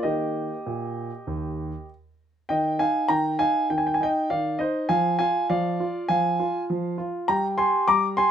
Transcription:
0.03 D#3 A#3 D#4 G4 D#5
0.66 A#2
1.27 D#2
2.49 D#3 D#5 G5
2.79 D#4 F5 G#5
3.08 D#3 G5 A#5
3.39 D#4 F5 G#5
3.70 D#3 G5
3.78 G#5
3.87 G5
3.94 G#5
4.01 D#4 D#5 G5
4.30 D#3 D5 F5
4.59 D#4 C5 D#5
4.89 F3 F5 G#5
5.19 F4 F5 G#5
5.50 F3 D5 F5
5.80 F4
6.08 F3 F5 G#5
6.40 F4
6.70 F3
6.98 F4
7.28 G3 G5 A#5
7.58 G4 G#5 C6
7.88 G3 A#5 D6
8.17 G4 G#5 C6

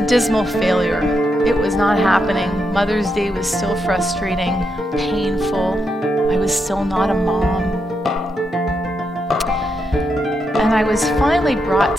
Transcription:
Already playing: D3 C4 F4 A#4 C5 D5
0.08 F5
0.15 G5
0.22 F5
0.30 A5
0.39 G5
0.46 F5
0.54 A3 E5
0.61 D5
0.70 C5
0.76 E5
0.84 D5
0.93 F5
1.01 D3 E5
1.08 D5
1.16 C5
1.24 A4
1.32 A#4
1.40 A4
1.47 D4 A#4
1.56 A4
1.65 A#4
1.72 G4
1.79 A4
1.88 F4
1.96 A3 G4
2.04 E4
2.10 F4
2.19 D4
2.27 E4
2.34 F4
2.41 F3
2.58 D5
2.74 C5
2.90 A#4
3.04 C4
3.21 C5
3.36 A#4
3.53 F3
3.68 A4
3.84 F4
3.98 F4
4.16 D5
4.29 F4
4.46 C4
4.61 C5
4.78 A#4
4.92 D3
5.09 A#4
5.23 A4
5.40 G4
5.54 A3
5.72 A4
5.87 G4
6.02 D3
6.17 F4
6.34 D4
6.48 D4
6.65 A#4
6.79 D4
6.96 A3
7.11 A4
7.27 G4
7.41 F3, calabash thump
7.59 D5
7.73 A#4
7.90 A#4
8.05 C4, calabash click
8.37 A4
8.53 F3
8.67 A4, calabash thump
8.85 C5
8.99 F4
9.15 F4
9.30 C5, calabash click
9.48 C4
9.62 F4
9.78 E5
9.92 D3, calabash thump
10.10 E5
10.16 F5
10.24 G5
10.32 F5
10.40 E5
10.47 D5
10.54 A3 E5, calabash click
10.63 F5
10.71 E5
10.78 D5
10.85 C5
10.93 A#4
11.02 D3 A4
11.10 A#4
11.17 C5, calabash thump
11.25 D5
11.34 A#4
11.41 A4
11.48 D4 A#4
11.57 C5
11.65 A#4
11.72 A4
11.80 G4, calabash click
11.87 F4

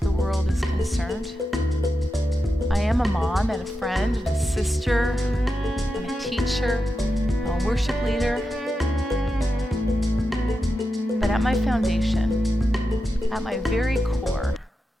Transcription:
0.02 D2 E4, kick, shaker
0.18 B4, djembe bass, shaker
0.33 shaker
0.49 B3, kick, shaker
0.63 cross-stick, shaker
0.79 A4, djembe slap, shaker
0.92 A1, djembe tone, djembe bass, shaker
1.09 A4, shaker
1.24 shaker
1.40 B4, djembe slap, shaker
1.53 D2 E4, cross-stick, djembe slap, djembe bass, shaker
1.70 djembe tone, shaker
1.84 B4, shaker
2.01 shaker
2.14 D2 D5, shaker
2.32 shaker
2.44 E4, kick, shaker
2.61 B4, djembe slap, djembe bass, shaker
2.75 shaker
2.91 B3, kick, shaker
3.05 cross-stick, shaker
3.21 A4, djembe slap, shaker
3.34 A1, djembe tone, djembe bass, shaker
3.52 A4, shaker
3.64 djembe slap, shaker
3.82 B4, shaker
3.96 A1 F#4, cross-stick, djembe tone, shaker
4.14 shaker
4.26 D2 E5, shaker
4.42 kick, djembe tone, shaker
4.56 F#4, kick, shaker
4.74 shaker
4.86 G1 B3 E4, kick, shaker
5.03 B4, djembe bass, shaker
5.18 shaker
5.34 B3, kick, shaker
5.47 C#4, cross-stick, shaker
5.64 A4, djembe slap, shaker
5.76 D1, djembe tone, djembe bass, shaker
5.94 A4, shaker
6.08 C#4, shaker
6.24 B4, djembe slap, shaker
6.37 G1 B3 E4, cross-stick, djembe slap, djembe bass, shaker
6.55 djembe tone, shaker
6.68 B4, shaker
6.86 shaker
6.98 G1 A3 D5, shaker
7.16 shaker
7.29 B3 E4, kick, shaker
7.45 B4, djembe slap, djembe bass, shaker
7.60 shaker
7.76 B3, kick, shaker
7.89 D4, cross-stick, shaker
8.06 A4, djembe slap, shaker
8.20 D1, djembe tone, djembe bass, shaker
8.37 A4, shaker
8.50 D4, djembe slap, shaker
8.67 B4, shaker
8.80 D2 C#4 E4, cross-stick, djembe tone, shaker
8.98 shaker
9.10 G1 B4, shaker
9.27 kick, djembe tone, shaker
9.41 B3 D5, kick, shaker
9.59 shaker
9.71 A1 A3 E4, kick, shaker
9.88 B4, djembe bass, shaker
10.03 shaker
10.18 B3, kick, shaker
10.32 B3, cross-stick, shaker
10.48 A4, djembe slap, shaker
10.62 E1 A3, djembe tone, djembe bass, shaker
10.79 A4, shaker
10.94 shaker
11.09 B4, djembe slap, shaker
11.23 A1 E4, cross-stick, djembe slap, djembe bass, shaker
11.40 djembe tone, shaker
11.53 B4, shaker
11.71 shaker
11.83 A1 C#5, shaker
12.01 shaker
12.14 E4, kick, shaker
12.31 B4, djembe slap, shaker
12.45 shaker
12.61 B3, kick, shaker
12.74 cross-stick, shaker
12.91 A4, djembe slap, shaker
13.03 E1, kick, djembe tone, djembe bass, shaker
13.22 A4, shaker
13.34 djembe slap, djembe tone, shaker
13.52 B4, shaker
13.65 A1 E4, cross-stick, djembe tone, shaker
13.83 shaker
13.96 B4, shaker
14.12 djembe tone, shaker
14.26 E1 C#5, shaker
14.43 C#2, shaker

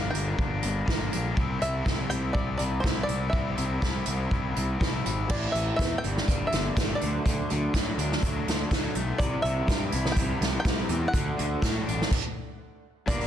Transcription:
Already playing: G2 D3 G3 A#3 D4 F5
0.10 G1 D4 G5
0.15 G3 A#3, closed hi-hat
0.38 G1, kick
0.62 G1, closed hi-hat
0.85 G1 D3 G3 A#3 D4, kick, snare
1.11 A#1 G3 A#3 D4, closed hi-hat
1.35 C2 C3 G3 C4 E4, kick
1.59 C2 G3 C4 E4 E5, closed hi-hat
1.82 C2 C3 G3 C4 E4, kick
1.87 snare
2.07 C2 G3 C4 E4 G5, closed hi-hat
2.33 C2 D5, kick
2.58 C2 D5, closed hi-hat
2.80 C2 C3 G3 C5, kick
2.84 C4 E4, snare
3.03 E4 D5
3.08 C2 G3 C4, closed hi-hat
3.30 C2 C3 G3 C4 E4 E5, kick
3.55 C2 G3 C4 E4, closed hi-hat
3.80 C3 G3 C4 E4, kick, snare
4.06 C2 G3 C4 E4, closed hi-hat
4.31 C2, kick
4.56 C2, closed hi-hat
4.79 C2 C3 G3 C4 E4, kick, snare
5.04 G#1 G3 C4 E4, closed hi-hat
5.28 A1 A2 E3 C4 E4 D5, kick, crash
5.52 A1 E3 E5, closed hi-hat
5.76 E2 A3 E5, kick, closed hi-hat
5.81 snare
5.98 G2 G3 G5
6.04 G1 A#3 D4, closed hi-hat
6.17 snare
6.27 G1 G3, kick, closed hi-hat
6.47 E5
6.52 G1 D3, snare, closed hi-hat
6.76 G1 G3, kick, snare, closed hi-hat
6.95 D5
7.00 D2 D3 F#3 A3 D4, closed hi-hat
7.25 D2 D3, kick, closed hi-hat
7.50 D2 D3, closed hi-hat
7.74 A2 F#3, kick, snare, closed hi-hat
7.97 D2 F#3 A3 D4, closed hi-hat
8.12 snare
8.23 D2 F#3, kick, closed hi-hat
8.47 D2 D3, snare, closed hi-hat
8.71 D2 F#3, kick, snare, closed hi-hat
8.95 B1 A3, closed hi-hat
9.18 C2 C3 E3 C4 E4 G4 D5, kick, closed hi-hat
9.42 C2 C3 E5, closed hi-hat
9.67 G2 G3, kick, snare, closed hi-hat
9.92 C2 E4, closed hi-hat
10.05 snare
10.12 C2 E3 G5
10.16 G3 C4 E4 G4, kick, closed hi-hat
10.41 C2 C3, snare, closed hi-hat
10.60 G5
10.65 C2 G3, kick, snare, closed hi-hat
10.89 E2 C4, closed hi-hat
11.08 F#5
11.12 D2 D3 A3 D4 F#4, kick, closed hi-hat
11.37 D2 D3, closed hi-hat
11.62 A2 F#3, kick, snare, closed hi-hat
11.86 A1 D4, closed hi-hat
12.02 snare
12.11 kick, crash
13.06 G1 G2 D3 G3 A#3 D4 G4 A#4 D5 A#5, kick, closed hi-hat
13.21 closed hi-hat

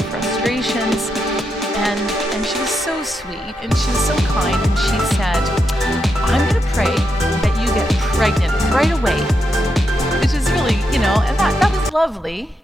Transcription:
Already playing: G3 G4, riser
0.00 A2 G3 A3 D4 G4 A4 D5
0.11 closed hi-hat
0.22 G4 A4 D5, snare, open hi-hat
0.34 closed hi-hat
0.46 kick, snare, closed hi-hat
0.57 G4 A4 D5, closed hi-hat
0.69 snare, open hi-hat
0.80 G4 A4 E5, closed hi-hat
0.91 G3 A3 D4 G4 D5, kick, snare, closed hi-hat
1.04 closed hi-hat
1.15 G4 A4 D5, snare, open hi-hat
1.27 closed hi-hat
1.39 kick, snare, closed hi-hat
1.50 G4 A4 D5, closed hi-hat
1.62 snare, open hi-hat
1.74 G4 A4 E5, closed hi-hat
1.84 F3 G3 A3 C4 D4 G4 A4 D5, kick, snare, closed hi-hat
1.97 snare, closed hi-hat
2.08 G4 A4 D5, snare, open hi-hat
2.20 snare, closed hi-hat
2.31 G3 A3 D4 G4 A4 D5, kick, snare, closed hi-hat
2.43 snare, closed hi-hat
2.55 G4 A4 D5, snare, open hi-hat
2.67 snare, closed hi-hat
3.37 high tom
3.48 mid tom
3.60 mid tom
3.71 D3 G3 A3 G4 A4 D5 D6, kick, closed hi-hat, crash, downlifter, shaker
3.83 closed hi-hat, shaker
3.95 G1 G4 A4 D5 D6, open hi-hat, shaker
4.06 closed hi-hat, shaker
4.18 kick, snare, closed hi-hat, shaker
4.29 G4 A4 D5 D6, closed hi-hat, shaker
4.41 G1, open hi-hat, shaker
4.53 G4 A4 E5 E6, closed hi-hat, shaker
4.64 kick, closed hi-hat, shaker
4.76 G4 A4 F5 F6, closed hi-hat, shaker
4.88 G1, open hi-hat, shaker
4.99 G4 A4 E5 E6, closed hi-hat, shaker
5.11 kick, snare, closed hi-hat, shaker
5.22 closed hi-hat, shaker
5.34 G1 G4 B4 E5 E6, open hi-hat, shaker
5.46 closed hi-hat, shaker
5.57 E3 G3 B3, kick, closed hi-hat, shaker
5.69 closed hi-hat, shaker
5.81 E2 G4 B4 A5 A6, open hi-hat, shaker
5.92 closed hi-hat, shaker
6.04 kick, snare, closed hi-hat, shaker
6.15 G4 B4 E5 E6, closed hi-hat, shaker
6.27 E2, open hi-hat, shaker
6.39 G4 B4 A5 A6, closed hi-hat, shaker
6.50 kick, closed hi-hat, shaker
6.62 closed hi-hat, shaker
6.74 E2, open hi-hat, shaker
6.85 G4 B4 E5 E6, closed hi-hat, shaker
6.97 G4 D5 D6, kick, snare, closed hi-hat, shaker
7.09 closed hi-hat, shaker
7.20 E2 G4 B4 G5 G6, open hi-hat, shaker
7.32 closed hi-hat, shaker
7.43 D3 G3 A3 G4 A4 D5 D6, kick, closed hi-hat, shaker
7.55 closed hi-hat, shaker
7.67 D2 G4 A4 D5 D6, open hi-hat, shaker
7.78 closed hi-hat, shaker
7.90 kick, snare, closed hi-hat, shaker
8.02 G4 A4 D5 D6, closed hi-hat, shaker
8.13 D2, open hi-hat, shaker
8.25 G4 A4 E5 E6, closed hi-hat, shaker
8.36 kick, closed hi-hat, shaker
8.48 G4 A4 F5 F6, closed hi-hat, shaker
8.60 D2, open hi-hat, shaker
8.71 G4 A4 E5 E6, closed hi-hat, shaker
8.83 kick, snare, closed hi-hat, shaker
8.95 closed hi-hat, shaker
9.06 D2 F4 G4 A4 C5 G5 G6, open hi-hat, shaker
9.18 closed hi-hat, shaker
9.29 C3 F4, kick, closed hi-hat, shaker
9.41 closed hi-hat, shaker
9.53 F1 F4 G4 A4 C5 G5 G6, open hi-hat, shaker
9.65 closed hi-hat, shaker
9.76 kick, snare, closed hi-hat, shaker
9.88 F4 G4 A4 C5 G5 G6, closed hi-hat, shaker
9.99 F1, open hi-hat, shaker
10.11 F4 G4 A4 C5 G5 G6, closed hi-hat, shaker
10.22 kick, closed hi-hat, shaker
10.34 closed hi-hat, shaker
10.46 F1 F4 G4 A4 C5 A5 A6, open hi-hat, shaker
10.57 closed hi-hat, shaker
10.69 kick, snare, closed hi-hat, shaker
10.81 closed hi-hat, shaker
10.92 C2, open hi-hat, shaker
11.04 F4 G4 A4 C5 A5 A6, closed hi-hat, shaker
11.15 D3 G3 A3 G4 D6, kick, closed hi-hat, shaker
11.27 closed hi-hat, shaker
11.39 G1 G4 A4 D5 D6, open hi-hat, shaker
11.50 closed hi-hat, shaker
11.62 kick, snare, closed hi-hat, shaker
11.74 G4 A4 D5 D6, closed hi-hat, shaker
11.85 G1, open hi-hat, shaker

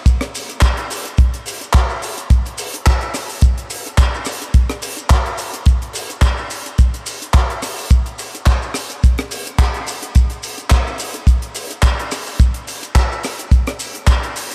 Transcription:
0.06 kick, closed hi-hat, maracas
0.21 cross-stick, closed hi-hat, maracas
0.35 open hi-hat, maracas
0.50 closed hi-hat, maracas
0.61 kick, clap, closed hi-hat, maracas
0.77 closed hi-hat, maracas
0.90 open hi-hat, maracas
1.05 closed hi-hat, maracas
1.17 kick, closed hi-hat, maracas
1.34 closed hi-hat, maracas
1.46 open hi-hat, maracas
1.61 closed hi-hat, maracas
1.73 kick, clap, closed hi-hat, maracas
1.90 maracas
2.02 open hi-hat, maracas
2.18 closed hi-hat, maracas
2.30 kick, closed hi-hat, maracas
2.46 closed hi-hat, maracas
2.58 open hi-hat, maracas
2.73 closed hi-hat, maracas
2.86 kick, clap, closed hi-hat, maracas
3.01 closed hi-hat, maracas
3.14 cross-stick, open hi-hat, maracas
3.29 open hi-hat, maracas
3.41 kick, closed hi-hat, maracas
3.58 closed hi-hat, maracas
3.70 open hi-hat, maracas
3.86 closed hi-hat, maracas
3.98 kick, clap, closed hi-hat, maracas
4.14 maracas
4.25 cross-stick, open hi-hat, maracas
4.42 closed hi-hat, maracas
4.54 kick, closed hi-hat, maracas
4.69 cross-stick, closed hi-hat, maracas
4.82 open hi-hat, maracas
4.97 closed hi-hat, maracas
5.10 kick, clap, closed hi-hat, maracas
5.26 closed hi-hat, maracas
5.38 open hi-hat, maracas
5.54 closed hi-hat, maracas
5.66 kick, closed hi-hat, maracas
5.82 closed hi-hat, maracas
5.93 open hi-hat, maracas
6.10 closed hi-hat, maracas
6.22 kick, clap, closed hi-hat, maracas
6.38 maracas
6.50 open hi-hat, maracas
6.66 closed hi-hat, maracas
6.78 kick, closed hi-hat, maracas
6.94 closed hi-hat, maracas
7.06 open hi-hat, maracas
7.22 closed hi-hat, maracas
7.34 kick, clap, closed hi-hat, maracas
7.50 closed hi-hat, maracas
7.62 cross-stick, open hi-hat, maracas
7.78 open hi-hat, maracas
7.90 kick, closed hi-hat, maracas
8.06 closed hi-hat, maracas
8.19 open hi-hat, maracas
8.35 closed hi-hat, maracas
8.46 kick, clap, closed hi-hat, maracas
8.62 maracas
8.74 cross-stick, open hi-hat, maracas
8.90 closed hi-hat, maracas
9.04 kick, closed hi-hat, maracas
9.18 cross-stick, closed hi-hat, maracas
9.31 open hi-hat, maracas
9.46 closed hi-hat, maracas
9.58 kick, clap, closed hi-hat, maracas
9.74 closed hi-hat, maracas
9.87 open hi-hat, maracas
10.02 closed hi-hat, maracas
10.15 kick, closed hi-hat, maracas
10.30 closed hi-hat, maracas
10.43 open hi-hat, maracas
10.58 closed hi-hat, maracas
10.70 kick, clap, closed hi-hat, maracas
10.87 maracas
10.98 open hi-hat, maracas
11.14 closed hi-hat, maracas
11.27 kick, closed hi-hat, maracas
11.42 closed hi-hat, maracas
11.55 open hi-hat, maracas
11.71 closed hi-hat, maracas
11.82 kick, clap, closed hi-hat, maracas
11.99 closed hi-hat, maracas
12.11 cross-stick, open hi-hat, maracas
12.26 open hi-hat, maracas
12.40 kick, closed hi-hat, maracas
12.54 closed hi-hat, maracas
12.67 open hi-hat, maracas
12.83 closed hi-hat, maracas
12.95 kick, clap, closed hi-hat, maracas
13.12 maracas
13.23 cross-stick, open hi-hat, maracas
13.39 closed hi-hat, maracas
13.51 kick, closed hi-hat, maracas
13.67 cross-stick, closed hi-hat, maracas
13.80 open hi-hat, maracas
13.95 closed hi-hat, maracas
14.07 kick, clap, closed hi-hat, maracas
14.23 closed hi-hat, maracas
14.36 open hi-hat, maracas
14.51 closed hi-hat, maracas

